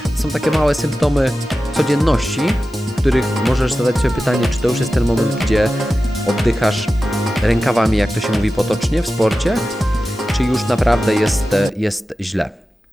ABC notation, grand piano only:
X:1
M:4/4
L:1/16
Q:"Swing 16ths" 1/4=123
K:Ab
V:1 name="Grand piano"
z3 [B,,DABc] z8 [B,,DABc] z [A,,CGAB]2- | [A,,CGAB]3 [A,,CGAB]2 z4 [A,,CGAB]2 [A,,CGAB] [D,CGAB] z3 | z3 [D,DFAc] z6 [D,DFAc] z [D,DFAc] [D,DFAc]2 [DFAc] | z3 [A,,CGAB]2 z4 [A,,CGAB]2 [A,,CGAB] [B,,CGAB] z3 |
z3 [B,,DABc] z8 [B,,DABc] z [A,,CGAB]2- | [A,,CGAB]3 [A,,CGAB]2 z4 [A,,CGAB]2 [A,,CGAB] D, z3 |]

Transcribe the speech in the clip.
To są takie małe symptomy codzienności, w których możesz zadać sobie pytanie, czy to już jest ten moment, gdzie oddychasz rękawami, jak to się mówi potocznie w sporcie, czy już naprawdę jest, jest źle,